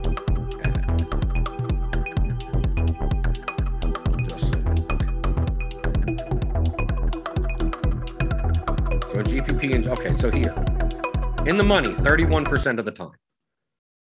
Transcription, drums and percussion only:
0.04 closed hi-hat
0.17 percussion blips
0.28 kick
0.51 closed hi-hat
0.65 mid tom, claves, percussion blips
0.75 kick
0.99 closed hi-hat
1.12 percussion blips
1.22 kick
1.35 claves
1.46 closed hi-hat, percussion blips
1.59 mid tom
1.70 kick
1.93 closed hi-hat, percussion blips
2.06 claves
2.17 kick
2.30 mid tom
2.40 closed hi-hat
2.53 mid tom
2.64 kick
2.77 claves
2.88 closed hi-hat
3.11 kick
3.24 percussion blips
3.35 closed hi-hat
3.48 claves, percussion blips
3.58 kick
3.82 closed hi-hat
3.95 percussion blips
4.06 kick
4.19 mid tom, claves
4.29 closed hi-hat
4.42 mid tom
4.53 kick, percussion blips
4.77 closed hi-hat
4.90 claves, percussion blips
5.00 kick
5.24 closed hi-hat, percussion blips
5.37 mid tom
5.47 kick
5.60 claves
5.71 closed hi-hat
5.84 percussion blips
5.95 kick
6.08 mid tom, claves
6.18 closed hi-hat
6.31 mid tom
6.42 kick
6.66 closed hi-hat
6.79 claves
6.89 kick, percussion blips
7.13 closed hi-hat
7.26 percussion blips
7.36 kick
7.50 claves
7.60 closed hi-hat
7.73 percussion blips
7.84 kick
8.07 closed hi-hat
8.20 mid tom, claves, percussion blips
8.31 kick
8.55 closed hi-hat
8.68 percussion blips
8.78 kick
8.91 claves
9.02 closed hi-hat, percussion blips
9.15 mid tom
9.25 kick
9.49 closed hi-hat, percussion blips
9.62 claves
9.73 kick
9.86 mid tom
9.96 closed hi-hat
10.09 mid tom
10.20 kick
10.33 claves
10.44 closed hi-hat
10.67 kick
10.80 percussion blips
10.91 closed hi-hat
11.04 claves, percussion blips
11.14 kick
11.38 closed hi-hat
11.51 percussion blips
11.62 kick
11.75 claves
11.85 closed hi-hat
11.98 mid tom
12.09 kick, percussion blips
12.33 closed hi-hat
12.46 claves, percussion blips
12.56 kick

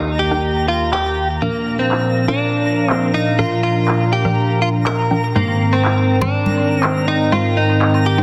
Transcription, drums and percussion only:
0.93 clap
1.91 clap
2.90 clap
3.88 clap
4.86 clap
5.48 high woodblock
5.73 high woodblock
5.85 clap
5.97 high woodblock
6.21 low conga, high woodblock
6.46 high conga
6.57 high woodblock
6.83 clap, high woodblock
7.08 high woodblock
7.32 high woodblock
7.69 high woodblock
7.82 clap
7.94 high woodblock
8.18 high woodblock

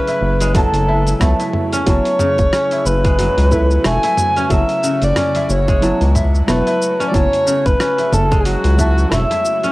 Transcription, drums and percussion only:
0.08 open hi-hat, cabasa
0.41 open hi-hat, cabasa
0.55 kick, mid tom, open hi-hat, cabasa
0.74 open hi-hat, cabasa
1.07 open hi-hat, cabasa
1.21 kick, cross-stick, open hi-hat, cabasa
1.40 open hi-hat, cabasa
1.53 mid tom
1.73 open hi-hat, cabasa
1.87 kick, open hi-hat, cabasa
2.05 open hi-hat, cabasa
2.19 mid tom, cabasa
2.38 kick, open hi-hat, cabasa
2.53 cross-stick, open hi-hat, cabasa
2.71 open hi-hat, cabasa
2.86 cabasa
3.04 kick, open hi-hat, cabasa
3.19 mid tom, open hi-hat, cabasa
3.38 open hi-hat, cabasa
3.52 kick, cabasa
3.71 cabasa
3.84 cross-stick, open hi-hat, cabasa
4.03 open hi-hat, cabasa
4.17 mid tom, cabasa
4.36 open hi-hat, cabasa
4.50 kick, open hi-hat, cabasa
4.69 open hi-hat, cabasa
4.84 cabasa
5.02 open hi-hat, cabasa
5.16 cross-stick, mid tom, open hi-hat, cabasa
5.35 open hi-hat, cabasa
5.50 cabasa
5.68 kick, open hi-hat, cabasa
5.82 open hi-hat, cabasa
6.01 open hi-hat, cabasa
6.15 kick, mid tom, cabasa
6.35 cabasa
6.48 cross-stick, open hi-hat, cabasa
6.67 open hi-hat, cabasa
6.82 cabasa
7.00 open hi-hat, cabasa
7.14 kick, mid tom, open hi-hat, cabasa
7.33 open hi-hat, cabasa
7.47 cabasa
7.66 kick, open hi-hat, cabasa
7.80 cross-stick, open hi-hat, cabasa
7.98 open hi-hat, cabasa
8.13 mid tom, cabasa
8.32 kick, open hi-hat, cabasa
8.45 open hi-hat, cabasa
8.64 open hi-hat, cabasa
8.79 kick, cabasa
8.98 cabasa
9.12 cross-stick, mid tom, open hi-hat, cabasa
9.31 open hi-hat, cabasa
9.45 cabasa
9.63 open hi-hat, cabasa

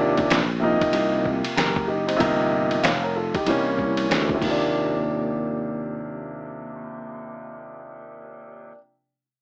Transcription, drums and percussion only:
0.17 kick, ride
0.30 snare, hi-hat pedal, ride
0.81 kick, ride
0.93 ride
1.25 kick
1.45 ride
1.57 snare, hi-hat pedal, ride
1.76 kick
2.09 ride
2.20 kick, ride
2.71 ride
2.84 snare, hi-hat pedal, ride
3.34 kick, ride
3.47 ride
3.78 kick
3.97 ride
4.11 snare, hi-hat pedal, ride
4.29 kick
4.42 kick, crash

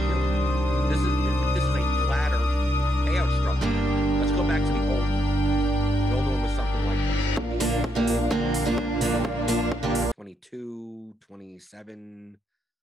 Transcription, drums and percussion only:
7.37 kick
7.61 open hi-hat
7.84 kick
8.07 open hi-hat
8.31 kick
8.54 open hi-hat
8.78 kick
9.01 open hi-hat
9.25 kick
9.48 open hi-hat
9.72 kick
9.95 open hi-hat

